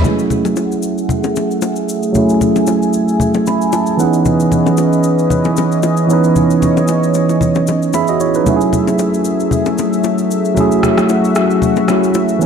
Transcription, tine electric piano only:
0.02 2.10 F#3 medium
0.02 0.11 G#3 medium
0.02 2.11 C#4 medium
0.07 2.13 A3 medium
0.07 2.12 E4 medium
0.07 2.13 G#4 medium
2.12 3.94 F#3 medium
2.12 3.95 A3 medium
2.12 3.96 C#4 medium
2.17 3.96 E4 medium
2.17 3.97 G#4 medium
3.47 3.71 B5 medium
3.73 3.98 A5 medium
3.97 6.05 E3 medium
3.97 6.05 B3 medium
3.97 6.06 C#4 medium
3.97 4.24 F#5 medium
4.02 6.07 D#4 medium
4.02 6.08 G#4 medium
6.07 8.15 E3 medium
6.07 8.16 B3 medium
6.07 8.16 C#4 medium
6.12 7.65 D#4 medium
6.12 7.66 B4 medium
7.94 8.08 G#4 medium
7.94 8.08 E5 medium
7.94 8.43 B5 medium
8.09 8.20 F#4 medium
8.09 8.20 D#5 medium
8.21 8.35 E4 medium
8.21 8.34 C#5 medium
8.35 8.60 D#4 medium
8.35 8.60 B4 medium
8.44 10.52 F#3 medium
8.44 10.52 A3 medium
8.44 10.53 C#4 medium
8.49 10.54 E4 medium
8.49 8.55 F#4 medium
8.56 10.58 G#4 medium
10.54 11.85 F#3 medium
10.54 11.85 A3 medium
10.54 11.86 C#4 medium
10.59 11.87 E4 medium
10.59 11.88 G#4 medium
11.87 12.41 F#3 medium
11.87 12.41 A3 medium
11.87 12.40 C#4 medium
11.87 12.42 E4 soft
11.87 12.42 F#4 medium
12.39 12.46 E3 medium
12.39 12.46 B3 medium
12.39 12.46 C#4 medium

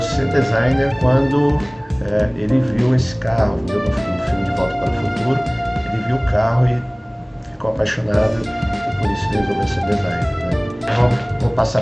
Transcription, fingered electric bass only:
0.12 0.37 G1 medium
0.71 0.87 A1 medium
0.90 0.99 A1 medium
1.01 1.26 A#1 loud
1.50 1.59 C2 medium
1.79 muted fingered electric bass stroke soft
1.90 2.06 C2 medium
2.20 2.35 A#2 loud
2.49 muted fingered electric bass stroke soft
2.68 2.77 A#2 medium
2.98 3.07 F2 medium
3.08 3.24 A1 medium
3.28 3.37 A#1 medium
3.38 3.63 C2 loud
3.87 3.96 C2 loud
4.17 muted fingered electric bass stroke soft
4.27 4.43 A#1 medium
4.87 5.12 G1 medium
5.46 5.62 A#1 loud
5.65 5.74 A#1 loud
8.14 8.29 G1 loud
8.44 muted fingered electric bass stroke medium
8.62 8.71 G2 medium
8.92 9.01 G1 medium
9.22 9.31 G1 medium
9.63 9.87 F1 medium
9.92 10.08 G1 medium
10.22 10.37 F1 medium
10.51 10.67 G1 loud
10.82 muted fingered electric bass stroke soft
11.00 11.09 G2 medium
11.29 11.39 G1 medium
11.59 11.68 A#1 medium

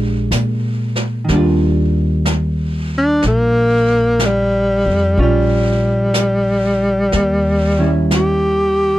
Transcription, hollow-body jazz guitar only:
0.00 1.27 G#3 soft
0.00 1.30 D4 soft
0.00 1.32 G4 soft
1.25 5.15 D#3 soft
1.29 5.17 G3 soft
1.29 5.19 D4 soft
1.36 5.19 F4 soft
5.19 7.13 C#4 soft
5.19 7.13 F4 soft
7.79 8.98 D#3 soft
7.79 8.98 G3 soft
7.79 8.98 C#4 soft
7.79 8.98 E4 soft

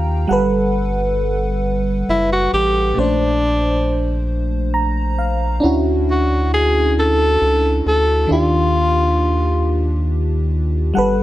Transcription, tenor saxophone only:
2.10 2.29 E4 medium
2.32 2.52 F#4 loud
2.54 3.01 G4 loud
2.99 4.31 D4 medium
6.10 6.50 F#4 medium
6.54 6.94 G#4 loud
6.99 7.83 A4 loud
7.88 8.28 A4 loud
8.32 10.04 F4 loud

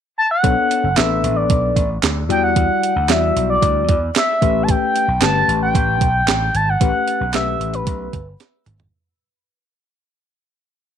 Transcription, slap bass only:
0.44 0.54 B1 loud
0.84 0.94 F#1 medium
0.97 1.18 A1 medium
1.24 1.44 A1 loud
1.50 1.70 B1 medium
1.76 1.97 A1 loud
2.03 2.23 D2 medium
2.29 2.50 E2 loud
2.56 2.66 E2 loud
2.96 3.09 D2 medium
3.09 3.30 E2 medium
3.36 3.56 B1 medium
3.62 3.83 D2 medium
3.88 4.09 E2 medium
4.42 4.73 A1 medium
5.08 5.18 B1 medium
5.21 5.42 G1 loud
5.48 5.69 A1 medium
5.75 5.95 A1 medium
6.01 6.22 B1 medium
6.28 6.48 A1 medium
6.54 6.75 G#1 medium
6.81 6.91 A1 loud
7.21 7.31 B1 medium
7.34 7.54 B1 medium
7.60 7.81 A1 medium
7.87 8.07 B1 medium
8.13 8.34 G1 medium
8.66 8.87 G#1 medium

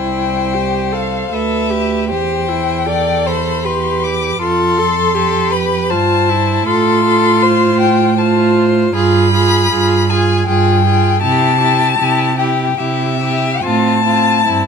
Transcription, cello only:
0.00 1.29 C2 soft
1.32 2.12 D2 soft
2.11 4.41 E2 soft
4.42 5.93 F2 soft
5.92 6.67 G2 soft
6.68 8.91 A2 medium
8.95 9.62 G2 medium
9.72 10.39 G2 medium
10.47 11.13 G2 medium
11.23 11.90 C3 medium
12.00 12.69 C3 medium
12.78 13.54 C3 medium
13.64 14.36 A2 medium
14.46 14.67 G2 soft

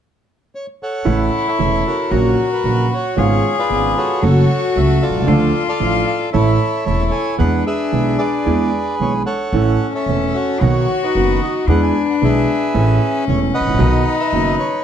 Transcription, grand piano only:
1.05 1.28 A1 medium
1.05 1.28 A2 medium
1.05 1.28 C#3 medium
1.05 1.28 E3 medium
1.05 1.28 A3 medium
1.05 1.28 E4 medium
1.58 1.82 E1 soft
1.58 1.82 E2 soft
1.58 1.81 C#3 soft
1.58 1.81 E3 soft
1.58 1.81 A3 soft
1.58 1.81 E4 soft
2.12 2.35 A#1 medium
2.12 2.35 A#2 medium
2.12 2.35 C#3 medium
2.12 2.34 F#3 medium
2.12 2.35 A#3 medium
2.12 2.35 F#4 medium
2.65 2.87 A#1 soft
2.65 2.87 A#2 soft
2.65 2.87 C#3 soft
2.65 2.87 F#3 soft
2.65 2.87 A#3 soft
2.65 2.87 F#4 soft
3.16 3.39 G#1 medium
3.16 3.40 G#2 medium
3.16 3.39 C#3 medium
3.16 3.39 G#3 medium
3.16 3.39 B3 medium
3.16 3.39 F4 medium
3.70 3.92 G#1 soft
3.70 3.93 G#2 soft
3.70 3.92 C#3 soft
3.70 3.92 G#3 soft
3.70 3.93 B3 soft
3.70 3.92 F4 soft
4.22 4.45 F#2 medium
4.22 4.45 F#3 medium
4.22 4.45 A3 medium
4.22 4.45 C#4 soft
4.22 4.45 A4 medium
4.76 4.98 C#2 soft
4.76 4.98 C#3 soft
4.76 4.98 F#3 soft
4.76 4.98 A3 soft
4.76 4.98 C#4 soft
4.76 4.98 A4 soft
5.09 5.15 B1 soft
5.15 5.22 C2 soft
5.21 5.28 C#2 medium
5.26 5.50 D2 medium
5.26 5.50 D3 medium
5.26 5.49 F3 medium
5.26 5.50 A3 medium
5.26 5.49 D4 medium
5.26 5.50 A4 medium
5.79 6.02 A1 soft
5.79 6.02 A2 soft
5.79 6.02 F3 soft
5.79 6.02 A3 soft
5.79 6.02 D4 soft
5.79 6.03 A4 soft
6.33 6.56 A1 medium
6.33 6.56 A2 medium
6.33 6.56 E3 medium
6.33 6.56 A3 medium
6.33 6.56 C#4 medium
6.33 6.56 A4 medium
6.86 7.08 E1 soft
6.86 7.08 E2 soft
6.86 7.08 E3 soft
6.86 7.08 A3 soft
6.86 7.09 C#4 soft
6.86 7.08 A4 soft
7.38 7.61 E2 medium
7.38 7.61 E3 medium
7.38 7.61 G#3 medium
7.38 7.61 B3 medium
7.38 7.61 G#4 medium
7.92 8.15 B1 soft
7.92 8.15 B2 soft
7.92 8.14 E3 soft
7.92 8.15 G#3 soft
7.92 8.15 B3 soft
7.92 8.15 G#4 soft
8.46 8.69 E2 medium
8.46 8.69 E3 medium
8.46 8.68 G#3 medium
8.46 8.68 B3 soft
8.46 8.69 G#4 medium
9.00 9.23 B1 soft
9.00 9.23 B2 soft
9.00 9.23 E3 soft
9.00 9.23 G#3 soft
9.00 9.23 B3 soft
9.00 9.23 G#4 soft
9.54 9.77 A1 medium
9.54 9.77 A2 medium
9.54 9.76 E3 medium
9.54 9.77 A3 medium
9.54 9.76 C#4 medium
9.54 9.77 A4 medium
10.08 10.31 E1 soft
10.08 10.31 E2 soft
10.08 10.31 E3 soft
10.08 10.31 A3 soft
10.08 10.31 C#4 soft
10.08 10.31 A4 soft
10.62 10.85 B1 medium
10.62 10.85 B2 medium
10.62 10.85 D#3 medium
10.62 10.85 F#3 medium
10.62 10.84 B3 soft
10.62 10.85 F#4 medium
11.16 11.38 F#1 soft
11.16 11.38 F#2 soft
11.16 11.38 D#3 soft
11.16 11.38 F#3 soft
11.16 11.39 B3 soft
11.16 11.38 F#4 soft
11.69 11.92 E2 medium
11.69 11.91 E3 medium
11.69 11.91 G#3 medium
11.69 11.91 B3 medium
11.69 11.92 G#4 medium
12.21 12.44 B1 soft
12.21 12.44 B2 medium
12.21 12.44 E3 soft
12.21 12.44 G#3 soft
12.21 12.44 B3 soft
12.21 12.45 G#4 soft
12.74 12.97 A1 medium
12.74 12.97 A2 medium
12.74 12.96 E3 medium
12.74 12.97 A3 medium
12.74 12.97 C#4 medium
12.74 12.97 A4 medium
13.28 13.50 E1 soft
13.28 13.50 E2 soft
13.28 13.50 E3 soft
13.28 13.50 A3 soft
13.28 13.50 C#4 soft
13.28 13.50 A4 soft
13.61 13.67 G#1 soft
13.68 13.74 A1 medium
13.73 13.80 A#1 medium
13.78 14.02 B1 medium
13.78 14.01 B2 medium
13.78 14.01 D#3 medium
13.78 14.01 F#3 medium
13.78 14.01 B3 medium
13.78 14.02 F#4 medium
14.33 14.55 F#1 soft
14.33 14.55 F#2 medium
14.33 14.55 D#3 soft
14.33 14.55 F#3 soft
14.33 14.55 B3 soft
14.33 14.56 F#4 soft

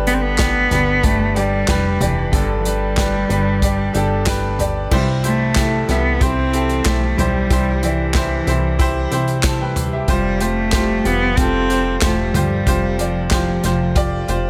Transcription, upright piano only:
0.00 0.68 G2 medium
0.00 0.68 D3 medium
0.00 0.07 D4 medium
0.00 0.08 G4 medium
0.00 2.34 A4 medium
0.00 0.09 B4 medium
0.00 4.93 G5 medium
0.00 4.93 A5 medium
0.07 0.37 D4 medium
0.07 0.38 G4 medium
0.07 0.38 B4 medium
0.38 0.69 D4 medium
0.38 0.70 G4 medium
0.38 0.70 B4 medium
0.71 1.02 D4 medium
0.71 1.02 G4 medium
0.71 1.03 B4 medium
1.03 1.33 D4 medium
1.03 1.34 G4 medium
1.03 1.35 B4 medium
1.35 1.66 D4 medium
1.35 1.67 G4 medium
1.35 1.67 D5 medium
1.67 1.98 D4 medium
1.67 1.99 G4 medium
1.67 1.99 B4 medium
2.00 2.30 D4 medium
2.00 2.31 G4 medium
2.00 2.32 D5 medium
2.32 3.26 G2 medium
2.32 3.26 D3 medium
2.32 2.63 D4 medium
2.32 2.63 G4 medium
2.32 2.64 A4 medium
2.65 2.95 D4 medium
2.65 2.96 G4 soft
2.65 2.96 B4 medium
2.97 3.28 D4 medium
2.97 3.28 G4 medium
2.97 3.29 B4 medium
3.29 3.60 D4 medium
3.29 3.61 G4 medium
3.29 3.61 B4 medium
3.62 3.92 D4 medium
3.62 3.93 G4 medium
3.62 3.94 D5 medium
3.94 4.24 D4 medium
3.94 4.25 G4 medium
3.94 4.25 A4 medium
4.26 4.57 D4 medium
4.26 4.57 G4 medium
4.26 4.58 B4 loud
4.59 4.89 D4 medium
4.59 4.90 G4 medium
4.59 4.90 D5 medium
4.91 5.85 G2 medium
4.91 5.22 E4 medium
4.91 5.22 G4 medium
4.91 5.22 C5 medium
5.23 5.54 E4 medium
5.23 5.54 G4 medium
5.23 5.55 C5 medium
5.56 5.87 E4 medium
5.56 5.87 G4 medium
5.56 5.87 A4 medium
5.89 6.18 E4 medium
5.89 6.19 G4 medium
5.89 6.20 E5 medium
6.20 6.51 E4 medium
6.20 6.51 G4 medium
6.20 6.52 C5 medium
6.52 6.83 E4 medium
6.52 6.84 G4 medium
6.52 6.84 A4 medium
6.85 7.15 E4 medium
6.85 7.16 G4 medium
6.85 7.16 C5 medium
7.17 7.48 E4 medium
7.17 7.48 G4 medium
7.17 7.49 C5 medium
7.50 8.44 G2 medium
7.50 7.80 E4 medium
7.50 7.81 G4 medium
7.50 7.81 C5 medium
7.83 8.13 E4 medium
7.83 8.14 G4 medium
7.83 8.14 D5 medium
8.14 8.45 E4 medium
8.14 8.45 G4 medium
8.14 8.46 C5 medium
8.47 8.77 E4 medium
8.47 8.78 G4 medium
8.47 8.78 C5 medium
8.79 9.09 E4 loud
8.79 9.10 G4 loud
8.79 9.10 C5 loud
9.11 9.42 E4 medium
9.11 9.42 G4 medium
9.11 9.43 C5 medium
9.45 9.60 C5 soft
9.45 9.60 A5 medium
9.61 9.91 B4 medium
9.61 9.91 G5 medium
9.93 10.07 G4 soft
9.93 10.23 E5 medium
10.08 11.01 C3 medium
10.08 10.38 F4 medium
10.08 10.39 G4 medium
10.08 10.39 C5 loud
10.40 10.71 F4 medium
10.40 10.71 G4 medium
10.40 10.72 C5 medium
10.73 11.03 F4 medium
10.73 11.04 G4 medium
10.73 11.04 C5 medium
11.05 11.35 F4 medium
11.05 11.36 G4 medium
11.37 11.67 F4 medium
11.37 11.68 G4 medium
11.37 11.69 A4 medium
11.69 12.00 F4 medium
11.69 12.00 G4 medium
11.69 12.01 C5 medium
12.01 12.32 F4 medium
12.01 12.33 G4 medium
12.01 12.33 C5 medium
12.34 12.65 F4 medium
12.34 12.65 G4 medium
12.34 12.66 C5 medium
12.66 13.60 C3 medium
12.66 12.97 F4 medium
12.66 12.98 G4 medium
12.66 12.98 C5 medium
12.99 13.29 F4 medium
12.99 13.30 G4 medium
12.99 13.30 D5 medium
13.31 13.62 F4 medium
13.31 13.62 G4 medium
13.31 13.63 C5 medium
13.63 13.94 F4 medium
13.63 13.94 G4 medium
13.63 13.95 C5 medium
13.95 14.26 F4 loud
13.95 14.27 G4 medium
13.95 14.27 D5 loud
14.28 14.49 F4 medium
14.28 14.49 G4 medium
14.28 14.49 C5 medium

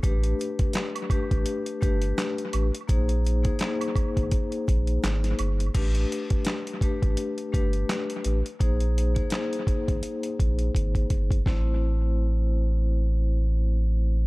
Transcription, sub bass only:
0.04 0.34 A1 loud
1.31 1.44 A1 medium
1.83 2.13 G1 medium
2.54 2.71 A1 medium
2.89 3.50 A#1 loud
4.17 4.30 G#1 loud
4.68 4.98 A#1 medium
5.04 5.34 G#1 medium
5.39 5.70 G1 medium
5.75 6.05 A1 loud
7.03 7.16 A1 loud
7.54 7.84 G1 medium
8.25 8.42 A1 loud
8.61 9.22 A#1 loud
9.89 10.01 G#1 medium
10.40 10.70 A#1 medium
10.75 11.05 G#1 loud
11.11 11.41 G1 medium
11.46 14.26 A1 loud

